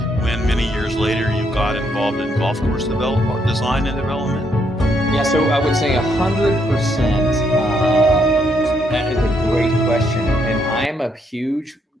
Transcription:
Already playing: double bass section B1, cello section B2, violin section D#5 F#5, viola section D#5
0.06 timpani B2
0.14 timpani B2, cello section F#4, viola section C#5, violin section D#5 F#5 F#6, flute F#5, trumpet section F#5, taiko low
0.18 timpani B2, french horn section F#4
0.29 timpani B2
0.36 timpani B2
0.43 double bass section E1, trombone section B2 G#3, french horn section E4, cello section E4, viola section E4 G#4, violin section E5 E6, flute E5, trumpet section E5, taiko, impact
0.72 double bass section E1, viola section E4 G#4
0.99 double bass section E1, viola section E4 G#4, taiko mid
1.27 double bass section E1, viola section E4 G#4, taiko mid
1.54 double bass section E1, french horn section C#4, cello section C#4, viola section E4 G#4, flute C#5, trumpet section C#5, violin section C#5 C#6, taiko
1.81 double bass section E1, viola section E4 G#4
2.09 double bass section E1, viola section E4 G#4
2.36 double bass section E1, french horn section B3, cello section B3, viola section E4 G#4, flute B4, trumpet section B4, violin section B4 B5, taiko mid
2.62 double bass section F#1, trombone section C#3 F#3, cello section A3, french horn section A3, viola section C#4 A4, flute A4, trumpet section A4, violin section A4 A5, taiko
2.90 double bass section F#1, viola section C#4 A4
3.16 double bass section F#1, viola section C#4 A4, taiko mid
3.44 double bass section F#1, viola section C#4 A4, taiko mid
3.71 double bass section F#1, viola section C#4 A4, taiko
3.97 double bass section F#1, viola section C#4 A4
4.25 double bass section F#1, viola section C#4 A4
4.52 double bass section F#1, viola section C#4 A4, taiko mid
4.79 double bass section A1, trombone section E3, viola section C#4 A4, french horn section C#4, cello section C#4, trumpet section C#5, flute C#5, violin section C#5 C#6, taiko
5.07 double bass section A1, viola section C#4 A4
5.34 double bass section A1, viola section C#4 A4, taiko mid
5.61 double bass section A1, viola section C#4 A4, cello section F#4, french horn section F#4, flute F#5, trumpet section F#5, violin section F#5 F#6, taiko mid
5.88 double bass section A1, viola section C#4 A4, cello section E4, french horn section E4, flute E5, trumpet section E5, violin section E5 E6, taiko
6.16 double bass section A1, viola section C#4 A4
6.43 double bass section A1, viola section C#4 A4
6.70 double bass section A1, french horn section C#4, viola section C#4 A4, cello section C#4, flute C#5, trumpet section C#5, violin section C#5 C#6, taiko mid
6.97 double bass section B1, timpani B2, trombone section C#3 F#3, viola section C#4 F#4, french horn section D#4, cello section D#4, flute D#5, violin section D#5 D#6, trumpet section D#5, taiko
7.25 double bass section B1, viola section C#4 F#4
7.52 double bass section B1, viola section C#4 F#4, taiko mid
7.80 double bass section B1, viola section C#4 F#4, taiko mid
8.08 double bass section B1, viola section C#4 F#4, taiko
8.35 double bass section B1, viola section C#4 F#4
8.62 double bass section B1, viola section C#4 F#4
8.89 double bass section B1, viola section C#4 F#4, cello section F#4, french horn section F#4, flute F#5, trumpet section F#5, violin section F#5 F#6, taiko mid
9.16 double bass section E1, timpani E2, trombone section B2 G#3, viola section E4 G#4, cello section E4, french horn section E4, flute E5, violin section E5 E6, trumpet section E5, taiko
9.44 double bass section E1, viola section E4 G#4
9.72 double bass section E1, viola section E4 G#4, taiko mid
10.00 double bass section E1, viola section E4 G#4, taiko mid
10.27 double bass section E1, french horn section C#4, cello section C#4, viola section E4 G#4, flute C#5, trumpet section C#5, violin section C#5 C#6, taiko
10.54 double bass section E1, viola section E4 G#4
10.82 double bass section E1, viola section E4 G#4

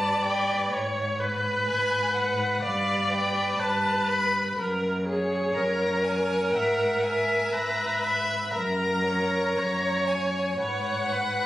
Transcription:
Already playing: cello G2, violin B4 A5, viola D5
0.23 violin B4 G5
0.72 cello G#2, viola C#5
1.19 violin B4, viola B4
1.67 cello G#2, violin G#5
2.14 violin B4 F#5
2.62 cello G2, violin B4 F5, viola D5
3.11 violin B4 G5
3.58 cello G2, viola B4, violin A5
4.07 violin B4 B5
4.57 cello F#2, viola A#4
5.07 viola G#4, violin C#5
5.55 cello F#2, viola A#4, violin A#5
6.05 violin C#5 G#5
6.54 cello G#2, violin E5 F#5
7.03 violin E5 G#5
7.52 cello G#2, viola B4, violin A#5
8.02 violin E5 B5
8.54 cello F#2, viola A#4, violin A#5
9.05 violin C#5
9.57 cello F#2, viola C#5
10.07 violin C#5 G#5
10.57 cello G#2, violin B4 F#5, viola C#5
11.10 violin B4, viola B4

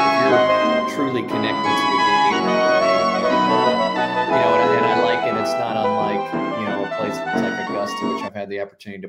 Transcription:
Already playing: double bass C#2, grand piano C#2 C#3 E3 A#3 C#4, bandoneon E5 G#5, violin C#6
0.00 grand piano F#4
0.27 double bass G#1, grand piano G#1 G#2 D#3 G#3 C4 F#4, violin C6
0.32 bandoneon D#5 F#5
0.48 bandoneon C5 D#5
0.61 grand piano D#1 D#2 D#3 G#3 C4, double bass D#2
0.65 grand piano F#4
0.94 double bass G#1, grand piano G#1 G#2 D#3 G#3 C4
0.98 grand piano F#4
1.29 double bass C#2, grand piano C#2 C#3 E3 G#3 C#4 G#4, string section C#4 E4 G#4, violin B5
1.63 double bass G#1, grand piano G#1 G#2 E3 G#3 C#4, string section C#4 E4 G#4, bandoneon G#5 C#6
1.67 grand piano G#4
1.91 bandoneon C#6
1.96 double bass C#2, grand piano C#2 C#3 E3 G#3 C#4, string section C#4 E4 G#4, bandoneon G#5 B5
2.02 grand piano G#4
2.30 double bass F#1, grand piano F#2 E3 F#3 A#3 C#4, string section A#3 E4 F#4, bandoneon F#5 A#5, violin C#6
2.34 grand piano F#4
2.47 bandoneon D#5 F#5
2.62 double bass C#2, grand piano C#2 C#3 E3 A#3 C#4, string section A#3 E4 F#4
2.68 grand piano F#4
2.81 bandoneon C#5 E5
2.95 double bass F#1, grand piano F#2 E3 F#3 A#3 C#4 F#4, string section A#3 E4 F#4
3.14 bandoneon D#5 F#5
3.23 bandoneon B4 D#5
3.28 double bass B1, grand piano B1 B2 D#3 F#3 B3, string section B3 D#4 F#4, violin B5
3.32 grand piano F#4
3.49 bandoneon A4 C#5
3.61 double bass F#1, grand piano F#1 F#2 D#3 F#3 B3, string section B3 D#4 F#4, bandoneon B4
3.66 grand piano F#4, bandoneon D#5
3.79 bandoneon C#5 E5
3.93 grand piano B1 B2 D#3 F#3 B3 F#4, double bass B1, string section B3 D#4 F#4, bandoneon F#5, violin A5
3.98 bandoneon D#5
4.15 bandoneon B4 D#5
4.27 double bass E2, grand piano E2 E3 G#3 B3 G#4, string section B3 E4 G#4, bandoneon B4, violin G#5
4.32 bandoneon E5
4.61 double bass B1, grand piano B1 B2 E3 G#3 B3, string section B3 E4 G#4, vibraphone G#4, violin E5
4.65 grand piano G#4
4.71 vibraphone A4
4.80 bandoneon E5, violin G#5
4.90 bandoneon F#5
4.95 double bass E2, grand piano E2 E3 G#3 B3, string section B3 E4 G#4, vibraphone B4
5.00 grand piano G#4
5.23 bandoneon E5
5.30 grand piano E2 E3 G3 B3 G4, double bass E2, violin G5
5.66 double bass B1, grand piano B1 B2 E3 G3 B3 G4
5.84 bandoneon B4
6.00 double bass E2, grand piano E2 E3 G3 B3 G4
6.18 bandoneon C5
6.32 grand piano E2 D3 E3 G3 C4 E4, double bass E2, violin C6
6.51 bandoneon D5
6.66 double bass E2, grand piano E2 D3 E3 G3 C4 E4, bandoneon F#5, violin A5
6.84 bandoneon F#5
6.91 bandoneon E5
7.00 double bass E2, grand piano E2 D3 E3 G3 C4 E4
7.22 grand piano D#2
7.26 grand piano E2, bandoneon F#5
7.32 double bass F#1, grand piano F2 F#2 C#3 F#3 A#3 E4, violin A#5
7.67 double bass C#2, grand piano C#2 C#3 F#3 A#3 E4, violin C#6
7.87 bandoneon A#5
8.02 double bass F#1, grand piano F#2 C#3 F#3 A#3 E4
8.21 bandoneon A5

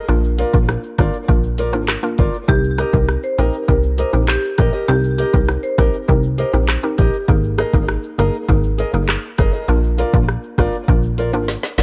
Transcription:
0.08 analog synth bass A#1, synth pluck A#3 D4 F4 A#4, shaker
0.23 shaker
0.38 nylon-string guitar F4 A#4 D5, closed hi-hat, shaker
0.53 analog synth bass A#1, synth pluck A#3 D4 F4 A#4, kick, shaker
0.68 cross-stick, high timbale, shaker
0.83 shaker
0.98 analog synth bass G#1, synth pluck A#3 D4 F4 A#4, nylon-string guitar F4 A#4 D5, kick, cross-stick, closed hi-hat, shaker
1.13 shaker
1.28 analog synth bass A#1, synth pluck A#3 D4 F4 A#4, kick, shaker
1.43 shaker
1.58 nylon-string guitar F4 A#4 D5, closed hi-hat, shaker
1.73 analog synth bass G#1, synth pluck A#3 D4 F4 A#4, muted nylon-string guitar stroke, high timbale, shaker
1.88 cross-stick, clap, shaker
2.03 synth pluck A#3 D4 F4 A#4, shaker
2.18 analog synth bass G#1, nylon-string guitar F4 A#4 D5, kick, closed hi-hat, shaker
2.34 shaker
2.48 analog synth bass C2, synth pluck C4 D#4 G4 A#4, marimba G4, kick, shaker
2.64 shaker
2.78 nylon-string guitar G4 A#4 D#5, marimba G4, cross-stick, closed hi-hat, shaker
2.93 analog synth bass C2, synth pluck C4 D#4 G4 A#4, marimba A#4, kick, shaker
3.08 cross-stick, shaker
3.23 marimba C5, shaker
3.38 analog synth bass A#1, synth pluck C4 D#4 G4 A#4, nylon-string guitar G4 A#4 D#5, marimba A#4, closed hi-hat, shaker
3.53 shaker
3.68 analog synth bass C2, synth pluck C4 D#4 G4 A#4, marimba A#4, kick, shaker
3.83 shaker
3.98 nylon-string guitar G4 A#4 D#5, marimba C5, closed hi-hat, shaker
4.13 analog synth bass A#1, synth pluck C4 D#4 G4 A#4, muted nylon-string guitar stroke, shaker
4.28 marimba G4, cross-stick, clap, shaker
4.43 shaker
4.58 analog synth bass A#1, nylon-string guitar G4 A#4 D#5, marimba A#4, kick, cross-stick, closed hi-hat, shaker
4.73 nylon-string guitar G4 A#4 D#5, shaker
4.88 analog synth bass C2, synth pluck C4 D#4 G4 A#4, marimba G4, shaker
5.04 shaker
5.18 nylon-string guitar G4 A#4 D#5, marimba G4, closed hi-hat, shaker
5.33 analog synth bass C2, synth pluck C4 D#4 G4 A#4, marimba A#4, kick, shaker
5.48 cross-stick, high timbale, shaker
5.63 marimba C5, shaker
5.78 analog synth bass A#1, synth pluck C4 D#4 G4 A#4, nylon-string guitar G4 A#4 D#5, marimba A#4, kick, cross-stick, closed hi-hat, shaker
5.93 shaker
6.08 analog synth bass C2, synth pluck C4 D#4 G4 A#4, marimba A#4, kick, shaker
6.23 shaker
6.38 nylon-string guitar G4 A#4 D#5, marimba C5, closed hi-hat, shaker
6.53 analog synth bass A#1, synth pluck C4 D#4 G4 A#4, muted nylon-string guitar stroke, high timbale, shaker
6.69 cross-stick, clap, shaker
6.83 synth pluck C4 D#4 G4 A#4, shaker
6.98 analog synth bass A#1, nylon-string guitar G4 A#4 D#5, marimba G4, kick, closed hi-hat, shaker
7.14 shaker
7.28 analog synth bass G#1, synth pluck A#3 D#4 G#4 A#4, kick, shaker
7.44 shaker
7.58 nylon-string guitar G#4 A#4 D#5, cross-stick, closed hi-hat, shaker
7.74 analog synth bass G#1, synth pluck A#3 D#4 G#4 A#4, kick, shaker
7.88 cross-stick, shaker
8.03 shaker
8.18 analog synth bass G1, synth pluck A#3 D#4 G#4 A#4, nylon-string guitar G#4 A#4 D#5, closed hi-hat, shaker
8.33 shaker
8.48 analog synth bass G#1, synth pluck A#3 D#4 G#4 A#4, kick, shaker
8.63 shaker
8.78 nylon-string guitar G#4 A#4 D#5, closed hi-hat, shaker
8.93 analog synth bass G1, synth pluck A#3 D#4 G#4 A#4, muted nylon-string guitar stroke, shaker
9.08 cross-stick, clap, shaker
9.23 shaker
9.38 analog synth bass G1, nylon-string guitar G#4 A#4 D#5, kick, cross-stick, closed hi-hat, shaker
9.53 nylon-string guitar G#4 A#4 D#5, shaker
9.68 analog synth bass A#1, synth pluck A#3 D4 F4 A#4, shaker
9.84 shaker
9.98 nylon-string guitar F4 A#4 D5, closed hi-hat, shaker
10.14 analog synth bass A#1, synth pluck A#3 D4 F4 A#4, kick, shaker
10.28 cross-stick, shaker
10.43 shaker
10.58 analog synth bass G#1, synth pluck A#3 D4 F4 A#4, nylon-string guitar F4 A#4 D5, kick, cross-stick, closed hi-hat, shaker
10.73 shaker
10.88 analog synth bass A#1, synth pluck A#3 D4 F4 A#4, kick, shaker
11.03 shaker
11.18 nylon-string guitar F4 A#4 D5, closed hi-hat, shaker
11.33 analog synth bass G#1, synth pluck A#3 D4 F4 A#4, muted nylon-string guitar stroke, high timbale, shaker
11.48 snare, shaker
11.63 snare, shaker
11.78 analog synth bass G#1, nylon-string guitar F4 A#4, snare, closed hi-hat, high timbale, shaker

